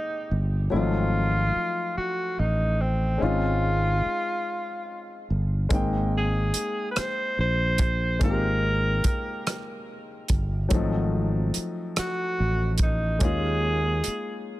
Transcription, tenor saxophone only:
Already playing: D#4
0.72 F4
1.97 F#4
2.39 D#4
2.81 C4
3.22 F4
6.17 G#4
6.91 B4
6.99 C5
7.41 C5
8.23 A#4
11.99 F#4
12.83 D#4
13.24 G#4

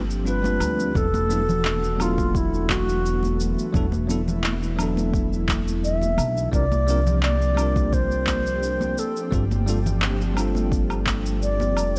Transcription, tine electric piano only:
0.24 G3 C4 D4 F4 B4
0.42 G3 C4 D4 F4 B4
0.95 F#3 B3 D4 E4 A4
1.29 F#3 B3 D4 E4 A4
1.97 F#3 B3 D4
2.02 E4 A4
3.73 F#3 B3 D4 E4 A4
4.07 F#3 B3 D4 E4 A4
4.76 F#3 B3 D4
4.81 E4 A4
6.52 G3 C4 D4 F4 A#4
6.87 G3 C4 D4 F4 A#4
7.55 G3 C4 D4
7.60 F4 A#4
9.31 G3 C4 D4 F4 A4
9.66 G3 C4 D4 F4 A4
10.34 G3 C4 D4
10.39 F4 A4

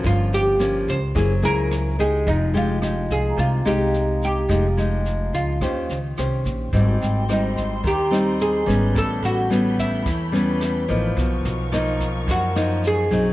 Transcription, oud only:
0.07 F4
0.34 G4
0.90 C5
1.45 A#4
2.00 G#4
2.28 D#4
2.57 F4
3.12 G#4
3.39 F4
3.67 G4
4.25 G4
5.34 F4
7.33 D#4
7.87 G4
8.42 G#4
8.98 A4
9.25 F#4
9.79 E4
11.75 D#4
12.31 F#4
12.87 G#4

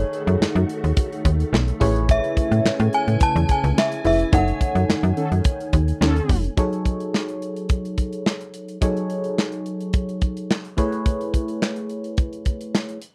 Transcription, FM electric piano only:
Already playing: D#4 G#4 A4 C#5
1.80 E4 G#4 B4 C#5
4.04 E4 G#4 B4 E5
4.32 D#4 A4 C#5 G#5
6.57 F#3 D#4 G#4 A4 C#5
8.81 F#3 D#4 G#4 A4 C#5
10.77 A3 E4 G#4 B4 C#5

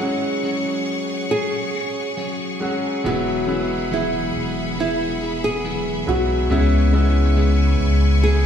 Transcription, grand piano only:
Already playing: F#4
0.00 F#3 G#3 C#4 F#4
2.60 F#3 G#3 C#4 F#4
3.04 F#3 G#3 B3 E4
3.47 F#3 G#3 B3 E4
6.06 F#3 G#3 B3 E4
6.50 C#3 G#3 B3 C#4 E4
6.93 G#3 B3 C#4 E4

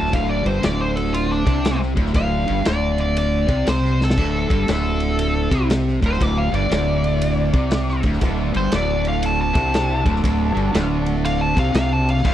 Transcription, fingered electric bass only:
Already playing: D1
0.14 D1
0.45 G1
0.64 D1
1.47 C2
1.97 D1
2.14 D1
2.50 G1
2.66 D1
3.49 C2
3.67 C2
4.17 D1
4.50 G1
4.68 D1
5.52 C2
6.03 D1
6.21 D1
6.53 G1
6.71 D1
7.54 C2
8.04 D1
8.22 D1
8.55 G1
8.72 D1
9.56 C2
10.07 D1
10.24 D1
10.55 G1
10.74 D1
11.57 C2
11.74 C2
12.25 D1

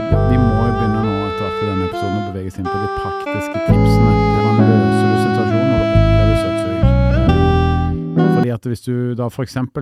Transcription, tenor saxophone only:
Already playing: E4
0.15 G4
1.03 A4
1.93 F4
2.65 G4
3.26 D4
3.54 E4
3.71 G#4
4.60 F#4
5.50 E4
6.83 C#4
7.11 E4
7.29 G4
8.19 F#4

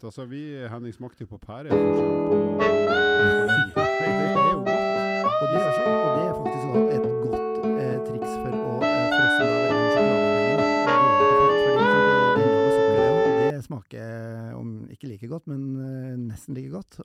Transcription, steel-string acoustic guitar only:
1.70 E2 E3 G#3 D4 G#4
1.99 G#4
2.32 G#3
2.59 E3
2.90 G#4
3.19 G#3
3.49 A2
3.76 G4
4.06 G3
4.35 E3
4.66 G4
4.96 G3
5.25 B2
5.55 F#4
5.85 A3
6.14 D#3
6.45 F#4
6.74 A3
7.04 B2
7.33 F#4
7.63 A3
7.91 D#3
8.22 F#4
8.52 A3
8.81 E2 D4
9.40 G#4
9.69 E3 D4
9.99 G#3
10.58 E2 D4
11.20 G#4
11.48 E3 D4
11.79 G#3
12.36 A2 C#4
12.97 G4
13.25 E3 C#4

